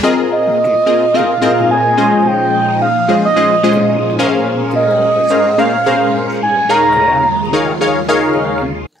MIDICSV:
0, 0, Header, 1, 4, 480
1, 0, Start_track
1, 0, Key_signature, -4, "major"
1, 0, Tempo, 555556
1, 28, Time_signature, 4, 2, 24, 8
1, 7667, End_track
2, 0, Start_track
2, 0, Title_t, "Analog synth lead"
2, 0, Program_c, 0, 81
2, 277, Note_on_c, 0, 75, 102
2, 997, Note_on_c, 0, 77, 109
2, 1010, Note_off_c, 0, 75, 0
2, 1472, Note_off_c, 0, 77, 0
2, 1478, Note_on_c, 0, 80, 106
2, 1959, Note_on_c, 0, 79, 108
2, 1972, Note_off_c, 0, 80, 0
2, 2430, Note_off_c, 0, 79, 0
2, 2435, Note_on_c, 0, 77, 108
2, 2773, Note_off_c, 0, 77, 0
2, 2809, Note_on_c, 0, 75, 84
2, 3600, Note_off_c, 0, 75, 0
2, 4108, Note_on_c, 0, 75, 109
2, 4830, Note_on_c, 0, 77, 125
2, 4843, Note_off_c, 0, 75, 0
2, 5309, Note_off_c, 0, 77, 0
2, 5554, Note_on_c, 0, 80, 102
2, 5791, Note_on_c, 0, 82, 127
2, 5804, Note_off_c, 0, 80, 0
2, 6509, Note_off_c, 0, 82, 0
2, 7667, End_track
3, 0, Start_track
3, 0, Title_t, "Analog polysynth"
3, 0, Program_c, 1, 90
3, 28, Note_on_c, 1, 60, 106
3, 30, Note_on_c, 1, 65, 96
3, 30, Note_on_c, 1, 68, 105
3, 31, Note_on_c, 1, 70, 107
3, 36, Note_on_c, 1, 75, 114
3, 494, Note_off_c, 1, 60, 0
3, 495, Note_off_c, 1, 65, 0
3, 495, Note_off_c, 1, 68, 0
3, 496, Note_off_c, 1, 70, 0
3, 498, Note_off_c, 1, 75, 0
3, 745, Note_on_c, 1, 60, 68
3, 746, Note_on_c, 1, 65, 62
3, 749, Note_on_c, 1, 68, 65
3, 750, Note_on_c, 1, 70, 69
3, 752, Note_on_c, 1, 75, 76
3, 907, Note_off_c, 1, 60, 0
3, 907, Note_off_c, 1, 65, 0
3, 909, Note_off_c, 1, 68, 0
3, 909, Note_off_c, 1, 70, 0
3, 910, Note_off_c, 1, 75, 0
3, 987, Note_on_c, 1, 60, 79
3, 989, Note_on_c, 1, 65, 71
3, 991, Note_on_c, 1, 68, 69
3, 991, Note_on_c, 1, 70, 69
3, 994, Note_on_c, 1, 75, 85
3, 1148, Note_off_c, 1, 60, 0
3, 1149, Note_off_c, 1, 65, 0
3, 1150, Note_off_c, 1, 68, 0
3, 1150, Note_off_c, 1, 70, 0
3, 1151, Note_off_c, 1, 75, 0
3, 1222, Note_on_c, 1, 60, 93
3, 1225, Note_on_c, 1, 65, 78
3, 1225, Note_on_c, 1, 68, 73
3, 1228, Note_on_c, 1, 70, 81
3, 1229, Note_on_c, 1, 75, 100
3, 1691, Note_off_c, 1, 60, 0
3, 1693, Note_off_c, 1, 65, 0
3, 1693, Note_off_c, 1, 68, 0
3, 1695, Note_off_c, 1, 70, 0
3, 1695, Note_off_c, 1, 75, 0
3, 1705, Note_on_c, 1, 56, 80
3, 1706, Note_on_c, 1, 61, 80
3, 1708, Note_on_c, 1, 65, 73
3, 1709, Note_on_c, 1, 68, 71
3, 1711, Note_on_c, 1, 72, 77
3, 1713, Note_on_c, 1, 75, 86
3, 2477, Note_off_c, 1, 56, 0
3, 2478, Note_off_c, 1, 61, 0
3, 2479, Note_off_c, 1, 65, 0
3, 2479, Note_off_c, 1, 68, 0
3, 2480, Note_off_c, 1, 72, 0
3, 2481, Note_off_c, 1, 75, 0
3, 2664, Note_on_c, 1, 56, 70
3, 2665, Note_on_c, 1, 61, 64
3, 2665, Note_on_c, 1, 65, 66
3, 2667, Note_on_c, 1, 68, 64
3, 2669, Note_on_c, 1, 72, 60
3, 2669, Note_on_c, 1, 75, 80
3, 2826, Note_off_c, 1, 56, 0
3, 2827, Note_off_c, 1, 61, 0
3, 2827, Note_off_c, 1, 65, 0
3, 2828, Note_off_c, 1, 68, 0
3, 2829, Note_off_c, 1, 72, 0
3, 2829, Note_off_c, 1, 75, 0
3, 2903, Note_on_c, 1, 56, 77
3, 2904, Note_on_c, 1, 61, 66
3, 2906, Note_on_c, 1, 65, 73
3, 2907, Note_on_c, 1, 68, 68
3, 2907, Note_on_c, 1, 72, 72
3, 2910, Note_on_c, 1, 75, 88
3, 3065, Note_off_c, 1, 56, 0
3, 3066, Note_off_c, 1, 61, 0
3, 3067, Note_off_c, 1, 65, 0
3, 3068, Note_off_c, 1, 68, 0
3, 3068, Note_off_c, 1, 72, 0
3, 3070, Note_off_c, 1, 75, 0
3, 3138, Note_on_c, 1, 56, 88
3, 3141, Note_on_c, 1, 61, 77
3, 3142, Note_on_c, 1, 65, 79
3, 3143, Note_on_c, 1, 68, 78
3, 3145, Note_on_c, 1, 72, 78
3, 3146, Note_on_c, 1, 75, 93
3, 3608, Note_off_c, 1, 61, 0
3, 3610, Note_off_c, 1, 56, 0
3, 3610, Note_off_c, 1, 68, 0
3, 3612, Note_off_c, 1, 65, 0
3, 3613, Note_off_c, 1, 72, 0
3, 3613, Note_off_c, 1, 75, 0
3, 3619, Note_on_c, 1, 61, 100
3, 3621, Note_on_c, 1, 68, 89
3, 3623, Note_on_c, 1, 70, 84
3, 3625, Note_on_c, 1, 72, 88
3, 3626, Note_on_c, 1, 77, 104
3, 4394, Note_off_c, 1, 61, 0
3, 4395, Note_off_c, 1, 68, 0
3, 4396, Note_off_c, 1, 70, 0
3, 4397, Note_off_c, 1, 72, 0
3, 4398, Note_off_c, 1, 77, 0
3, 4582, Note_on_c, 1, 61, 71
3, 4582, Note_on_c, 1, 68, 65
3, 4584, Note_on_c, 1, 70, 65
3, 4586, Note_on_c, 1, 72, 65
3, 4588, Note_on_c, 1, 77, 72
3, 4745, Note_off_c, 1, 61, 0
3, 4745, Note_off_c, 1, 68, 0
3, 4746, Note_off_c, 1, 70, 0
3, 4747, Note_off_c, 1, 72, 0
3, 4748, Note_off_c, 1, 77, 0
3, 4822, Note_on_c, 1, 61, 78
3, 4822, Note_on_c, 1, 68, 66
3, 4825, Note_on_c, 1, 70, 67
3, 4826, Note_on_c, 1, 72, 69
3, 4828, Note_on_c, 1, 77, 86
3, 4985, Note_off_c, 1, 61, 0
3, 4985, Note_off_c, 1, 68, 0
3, 4987, Note_off_c, 1, 70, 0
3, 4987, Note_off_c, 1, 72, 0
3, 4988, Note_off_c, 1, 77, 0
3, 5065, Note_on_c, 1, 61, 85
3, 5065, Note_on_c, 1, 68, 84
3, 5067, Note_on_c, 1, 70, 84
3, 5068, Note_on_c, 1, 72, 84
3, 5071, Note_on_c, 1, 77, 93
3, 5533, Note_off_c, 1, 61, 0
3, 5533, Note_off_c, 1, 68, 0
3, 5534, Note_off_c, 1, 70, 0
3, 5535, Note_off_c, 1, 72, 0
3, 5536, Note_off_c, 1, 77, 0
3, 5782, Note_on_c, 1, 63, 91
3, 5783, Note_on_c, 1, 68, 82
3, 5786, Note_on_c, 1, 70, 79
3, 5788, Note_on_c, 1, 73, 81
3, 5789, Note_on_c, 1, 77, 97
3, 6251, Note_off_c, 1, 63, 0
3, 6252, Note_off_c, 1, 68, 0
3, 6253, Note_off_c, 1, 70, 0
3, 6255, Note_off_c, 1, 73, 0
3, 6255, Note_off_c, 1, 77, 0
3, 6505, Note_on_c, 1, 63, 89
3, 6506, Note_on_c, 1, 68, 77
3, 6510, Note_on_c, 1, 70, 80
3, 6511, Note_on_c, 1, 73, 77
3, 6513, Note_on_c, 1, 77, 96
3, 6667, Note_off_c, 1, 63, 0
3, 6667, Note_off_c, 1, 68, 0
3, 6669, Note_off_c, 1, 70, 0
3, 6670, Note_off_c, 1, 73, 0
3, 6671, Note_off_c, 1, 77, 0
3, 6746, Note_on_c, 1, 63, 91
3, 6748, Note_on_c, 1, 68, 86
3, 6749, Note_on_c, 1, 70, 80
3, 6751, Note_on_c, 1, 73, 83
3, 6753, Note_on_c, 1, 77, 102
3, 6907, Note_off_c, 1, 63, 0
3, 6908, Note_off_c, 1, 68, 0
3, 6909, Note_off_c, 1, 70, 0
3, 6910, Note_off_c, 1, 73, 0
3, 6911, Note_off_c, 1, 77, 0
3, 6986, Note_on_c, 1, 63, 107
3, 6986, Note_on_c, 1, 68, 93
3, 6989, Note_on_c, 1, 70, 96
3, 6990, Note_on_c, 1, 73, 97
3, 6992, Note_on_c, 1, 77, 110
3, 7453, Note_off_c, 1, 63, 0
3, 7454, Note_off_c, 1, 68, 0
3, 7455, Note_off_c, 1, 70, 0
3, 7455, Note_off_c, 1, 73, 0
3, 7457, Note_off_c, 1, 77, 0
3, 7667, End_track
4, 0, Start_track
4, 0, Title_t, "String machine"
4, 0, Program_c, 2, 50
4, 20, Note_on_c, 2, 46, 80
4, 20, Note_on_c, 2, 58, 78
4, 21, Note_on_c, 2, 65, 91
4, 1687, Note_off_c, 2, 58, 0
4, 1688, Note_off_c, 2, 65, 0
4, 1703, Note_on_c, 2, 63, 87
4, 1706, Note_on_c, 2, 53, 71
4, 3606, Note_off_c, 2, 63, 0
4, 3608, Note_off_c, 2, 53, 0
4, 3623, Note_on_c, 2, 56, 70
4, 3623, Note_on_c, 2, 61, 78
4, 5749, Note_off_c, 2, 46, 0
4, 5764, Note_off_c, 2, 61, 0
4, 5783, Note_on_c, 2, 39, 85
4, 5787, Note_on_c, 2, 65, 97
4, 5789, Note_on_c, 2, 49, 76
4, 7667, Note_off_c, 2, 39, 0
4, 7667, Note_off_c, 2, 49, 0
4, 7667, Note_off_c, 2, 56, 0
4, 7667, Note_off_c, 2, 65, 0
4, 7667, End_track
0, 0, End_of_file